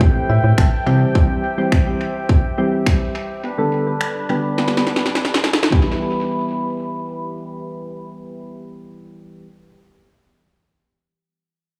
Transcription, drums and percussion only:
0.01 kick loud
0.58 finger snap loud
0.58 kick loud
1.15 kick loud
1.72 finger snap loud
1.72 kick loud
2.29 kick loud
2.86 finger snap loud
2.86 kick loud
4.01 finger snap loud
4.58 snare medium
4.68 snare soft
4.77 snare medium
4.87 snare medium
4.96 snare medium
5.06 snare medium
5.15 snare medium
5.25 snare medium
5.34 snare medium
5.44 snare medium
5.53 snare medium
5.63 snare medium
5.72 kick medium

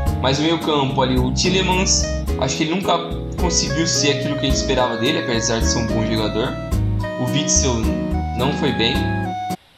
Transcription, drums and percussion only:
0.06 kick medium
0.06 cross-stick medium
0.06 closed hi-hat soft
0.06 shaker medium
0.34 closed hi-hat soft
0.34 shaker soft
0.61 cross-stick medium
0.61 closed hi-hat soft
0.61 shaker medium
0.89 closed hi-hat soft
0.89 shaker soft
1.17 kick medium
1.17 closed hi-hat soft
1.17 shaker medium
1.44 cross-stick medium
1.44 closed hi-hat soft
1.44 shaker soft
1.72 closed hi-hat soft
1.72 shaker medium
2.00 kick medium
2.00 closed hi-hat soft
2.00 shaker soft
2.27 kick medium
2.27 cross-stick medium
2.27 closed hi-hat soft
2.27 shaker medium
2.55 closed hi-hat soft
2.55 shaker soft
2.83 closed hi-hat soft
2.83 shaker medium
3.11 closed hi-hat soft
3.11 shaker soft
3.38 kick medium
3.38 cross-stick medium
3.38 closed hi-hat soft
3.38 shaker medium
3.66 closed hi-hat soft
3.66 shaker soft
3.94 closed hi-hat soft
3.94 shaker medium
4.21 closed hi-hat soft
4.21 shaker soft
4.49 kick medium
4.49 cross-stick medium
4.49 closed hi-hat soft
4.49 shaker medium
4.77 closed hi-hat soft
4.77 shaker soft
5.05 cross-stick medium
5.05 closed hi-hat soft
5.05 shaker medium
5.33 closed hi-hat soft
5.33 shaker soft
5.60 kick medium
5.60 closed hi-hat soft
5.60 shaker medium
5.88 cross-stick medium
5.88 closed hi-hat soft
5.88 shaker soft
6.16 closed hi-hat medium
6.16 shaker medium
6.44 closed hi-hat soft
6.44 shaker soft
6.71 kick medium
6.71 cross-stick medium
6.71 closed hi-hat soft
6.71 shaker medium
7.00 closed hi-hat soft
7.00 shaker soft
7.27 closed hi-hat soft
7.27 shaker medium
7.55 closed hi-hat soft
7.55 shaker soft
7.83 kick medium
7.83 cross-stick medium
7.83 closed hi-hat soft
7.83 shaker medium
8.11 closed hi-hat soft
8.11 shaker soft
8.39 closed hi-hat soft
8.39 shaker medium
8.67 closed hi-hat soft
8.67 shaker soft
8.94 kick medium
8.94 cross-stick medium
8.94 closed hi-hat soft
8.94 shaker medium
9.23 closed hi-hat soft
9.23 shaker soft
9.50 cross-stick medium
9.50 closed hi-hat soft
9.50 shaker medium

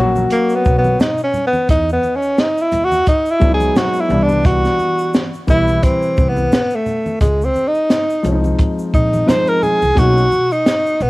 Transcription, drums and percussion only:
0.16 high conga medium
0.16 shaker soft
0.30 closed hi-hat medium
0.30 shaker medium
0.49 shaker soft
0.65 kick medium
0.65 shaker soft
0.66 shaker soft
0.84 high conga medium
0.84 shaker soft
1.00 snare loud
1.00 closed hi-hat medium
1.00 low conga medium
1.00 shaker medium
1.18 shaker soft
1.33 low conga medium
1.33 shaker soft
1.35 shaker medium
1.53 high conga medium
1.53 shaker soft
1.69 kick medium
1.69 closed hi-hat medium
1.69 shaker medium
1.89 shaker soft
2.02 high conga soft
2.02 shaker medium
2.02 shaker soft
2.22 shaker soft
2.38 snare medium
2.38 closed hi-hat medium
2.38 shaker medium
2.58 shaker soft
2.72 closed hi-hat medium
2.72 low conga medium
2.72 shaker soft
2.72 shaker medium
2.92 high conga medium
2.92 shaker medium
3.07 kick medium
3.07 closed hi-hat medium
3.07 shaker soft
3.26 shaker soft
3.41 kick medium
3.41 shaker soft
3.43 shaker soft
3.60 high conga medium
3.60 shaker soft
3.76 snare loud
3.76 closed hi-hat medium
3.76 low conga medium
3.76 shaker medium
3.94 shaker soft
4.10 low conga medium
4.10 shaker soft
4.12 shaker soft
4.29 high conga medium
4.29 shaker soft
4.45 kick loud
4.45 closed hi-hat medium
4.45 shaker medium
4.65 snare soft
4.65 shaker soft
4.78 high conga soft
4.78 shaker medium
4.78 shaker soft
4.98 shaker soft
5.14 snare loud
5.14 closed hi-hat medium
5.14 shaker medium
5.34 shaker soft
5.48 kick medium
5.48 closed hi-hat medium
5.48 low conga medium
5.48 shaker soft
5.48 shaker medium
5.68 high conga medium
5.68 shaker medium
5.83 kick medium
5.83 closed hi-hat medium
5.83 shaker medium
6.02 shaker soft
6.17 kick medium
6.17 shaker soft
6.19 shaker soft
6.37 high conga medium
6.37 shaker soft
6.52 snare loud
6.52 closed hi-hat medium
6.52 low conga medium
6.52 shaker medium
6.70 shaker soft
6.86 low conga medium
6.86 shaker soft
7.06 high conga medium
7.06 shaker soft
7.21 kick loud
7.21 closed hi-hat medium
7.21 shaker medium
7.41 shaker soft
7.54 high conga soft
7.54 shaker medium
7.55 shaker soft
7.74 shaker soft
7.90 snare loud
7.90 closed hi-hat medium
7.90 shaker medium
8.10 shaker soft
8.24 closed hi-hat soft
8.24 low conga medium
8.24 shaker soft
8.24 shaker medium
8.44 high conga soft
8.44 shaker medium
8.59 kick medium
8.59 closed hi-hat medium
8.59 shaker soft
8.79 shaker soft
8.94 kick medium
8.94 shaker soft
9.13 high conga medium
9.13 shaker soft
9.29 snare loud
9.29 closed hi-hat medium
9.29 low conga medium
9.29 shaker medium
9.47 shaker soft
9.63 low conga medium
9.63 shaker soft
9.63 shaker medium
9.82 high conga medium
9.82 shaker soft
9.97 kick medium
9.97 closed hi-hat medium
9.97 shaker soft
10.17 shaker soft
10.30 high conga soft
10.30 shaker medium
10.32 shaker soft
10.51 shaker soft
10.66 snare loud
10.66 closed hi-hat medium
10.66 shaker medium
10.87 shaker soft
11.00 low conga medium
11.00 shaker medium
11.00 shaker soft

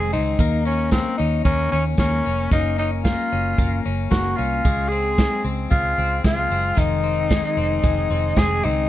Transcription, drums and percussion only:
0.39 kick medium
0.39 closed hi-hat medium
0.91 kick medium
0.91 snare loud
0.91 closed hi-hat medium
1.45 kick medium
1.45 closed hi-hat medium
1.97 kick medium
1.97 snare medium
1.97 closed hi-hat medium
2.51 kick loud
2.51 closed hi-hat medium
3.04 kick medium
3.04 snare loud
3.04 closed hi-hat medium
3.58 kick medium
3.58 closed hi-hat medium
4.11 kick medium
4.11 snare medium
4.11 closed hi-hat medium
4.65 kick loud
4.65 closed hi-hat medium
5.18 kick medium
5.18 snare loud
5.18 closed hi-hat medium
5.72 kick loud
5.72 closed hi-hat medium
6.24 kick medium
6.24 snare medium
6.24 closed hi-hat medium
6.78 kick loud
6.78 closed hi-hat medium
7.30 kick medium
7.30 snare loud
7.30 closed hi-hat medium
7.84 kick loud
7.84 closed hi-hat medium
8.36 kick medium
8.36 snare medium
8.36 closed hi-hat medium

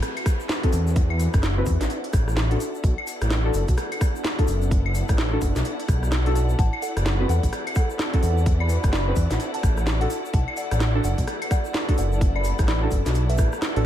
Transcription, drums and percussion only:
0.03 cross-stick medium
0.03 closed hi-hat medium
0.03 shaker soft
0.17 closed hi-hat medium
0.17 claves medium
0.26 kick loud
0.26 cross-stick medium
0.26 open hi-hat loud
0.26 shaker medium
0.40 shaker medium
0.49 snare loud
0.49 shaker soft
0.63 kick loud
0.63 closed hi-hat medium
0.73 open hi-hat loud
0.73 shaker medium
0.87 shaker medium
0.96 kick loud
0.96 closed hi-hat medium
0.96 shaker soft
1.10 claves medium
1.19 open hi-hat loud
1.19 shaker loud
1.34 kick loud
1.34 cross-stick medium
1.34 closed hi-hat medium
1.34 shaker medium
1.43 snare loud
1.43 shaker soft
1.66 kick medium
1.66 open hi-hat loud
1.66 shaker medium
1.81 snare medium
1.81 closed hi-hat medium
1.81 shaker medium
1.90 closed hi-hat medium
1.90 shaker soft
2.04 closed hi-hat medium
2.13 kick loud
2.13 cross-stick medium
2.13 open hi-hat loud
2.13 shaker medium
2.28 cross-stick medium
2.28 shaker medium
2.37 snare loud
2.37 shaker soft
2.51 closed hi-hat medium
2.60 open hi-hat loud
2.60 shaker medium
2.75 shaker soft
2.84 kick loud
2.84 closed hi-hat medium
2.84 shaker soft
2.98 claves medium
3.07 open hi-hat loud
3.07 shaker medium
3.22 cross-stick medium
3.22 closed hi-hat medium
3.22 shaker medium
3.30 snare loud
3.30 shaker soft
3.54 open hi-hat loud
3.54 shaker loud
3.68 kick medium
3.68 closed hi-hat medium
3.68 shaker medium
3.77 cross-stick medium
3.77 closed hi-hat medium
3.77 shaker soft
3.92 closed hi-hat medium
3.92 claves medium
4.01 kick loud
4.01 cross-stick medium
4.01 open hi-hat loud
4.01 shaker medium
4.16 shaker medium
4.24 snare loud
4.24 shaker soft
4.39 kick loud
4.39 closed hi-hat soft
4.48 open hi-hat loud
4.48 shaker medium
4.62 shaker medium
4.71 kick loud
4.71 closed hi-hat medium
4.71 shaker soft
4.86 claves medium
4.95 open hi-hat loud
4.95 shaker loud
5.08 kick loud
5.08 cross-stick medium
5.08 closed hi-hat medium
5.08 shaker medium
5.18 snare loud
5.18 shaker soft
5.41 kick medium
5.41 open hi-hat medium
5.41 shaker loud
5.56 snare medium
5.56 closed hi-hat medium
5.56 shaker medium
5.65 closed hi-hat medium
5.65 shaker soft
5.80 closed hi-hat medium
5.88 kick loud
5.88 cross-stick medium
5.88 open hi-hat loud
5.88 shaker medium
6.03 cross-stick medium
6.03 shaker medium
6.12 snare loud
6.12 shaker soft
6.26 closed hi-hat medium
6.35 open hi-hat loud
6.35 shaker loud
6.49 shaker soft
6.59 kick loud
6.59 closed hi-hat medium
6.59 shaker soft
6.73 claves medium
6.82 open hi-hat loud
6.82 shaker medium
6.97 cross-stick medium
6.97 closed hi-hat medium
6.97 shaker medium
7.06 snare loud
7.06 shaker soft
7.29 open hi-hat loud
7.29 shaker medium
7.43 kick medium
7.43 closed hi-hat medium
7.43 shaker medium
7.53 cross-stick medium
7.53 closed hi-hat medium
7.53 shaker soft
7.67 closed hi-hat medium
7.67 claves medium
7.75 kick loud
7.75 cross-stick medium
7.75 open hi-hat loud
7.75 shaker medium
7.90 shaker medium
7.99 snare loud
7.99 shaker soft
8.14 kick loud
8.14 closed hi-hat medium
8.23 open hi-hat loud
8.23 shaker medium
8.38 shaker soft
8.46 kick loud
8.46 closed hi-hat medium
8.46 shaker soft
8.60 claves medium
8.69 open hi-hat loud
8.69 shaker medium
8.84 kick loud
8.84 cross-stick medium
8.84 closed hi-hat medium
8.84 shaker medium
8.93 snare loud
8.93 shaker soft
9.16 kick medium
9.16 open hi-hat loud
9.16 shaker loud
9.31 snare medium
9.31 closed hi-hat medium
9.31 shaker medium
9.40 closed hi-hat medium
9.40 shaker soft
9.54 closed hi-hat medium
9.63 kick loud
9.63 cross-stick medium
9.63 open hi-hat loud
9.63 shaker medium
9.77 cross-stick medium
9.77 shaker medium
9.86 snare loud
9.86 shaker soft
10.01 closed hi-hat medium
10.10 open hi-hat loud
10.10 shaker medium
10.25 shaker soft
10.33 kick loud
10.33 closed hi-hat medium
10.33 shaker soft
10.48 claves medium
10.57 open hi-hat loud
10.57 shaker medium
10.71 cross-stick medium
10.71 closed hi-hat medium
10.71 shaker medium
10.80 snare loud
10.80 shaker soft
11.04 open hi-hat loud
11.04 shaker medium
11.18 kick medium
11.18 closed hi-hat medium
11.18 shaker soft
11.27 cross-stick medium
11.27 closed hi-hat medium
11.27 shaker soft
11.42 closed hi-hat medium
11.42 claves medium
11.51 kick loud
11.51 cross-stick medium
11.51 open hi-hat loud
11.51 shaker medium
11.65 shaker soft
11.74 snare loud
11.74 shaker soft
11.89 kick loud
11.89 closed hi-hat medium
11.98 open hi-hat loud
11.98 shaker medium
12.12 shaker soft
12.21 kick loud
12.21 closed hi-hat medium
12.21 shaker soft
12.36 claves medium
12.44 open hi-hat loud
12.44 shaker medium
12.59 kick loud
12.59 cross-stick medium
12.59 closed hi-hat medium
12.59 shaker medium
12.68 snare loud
12.68 shaker soft
12.91 kick medium
12.91 open hi-hat loud
12.91 shaker medium
13.06 snare medium
13.06 closed hi-hat medium
13.06 shaker medium
13.14 closed hi-hat medium
13.14 shaker soft
13.30 closed hi-hat medium
13.38 kick loud
13.38 cross-stick medium
13.38 open hi-hat loud
13.38 shaker medium
13.52 cross-stick medium
13.52 shaker medium
13.62 snare loud
13.62 shaker soft
13.76 closed hi-hat medium

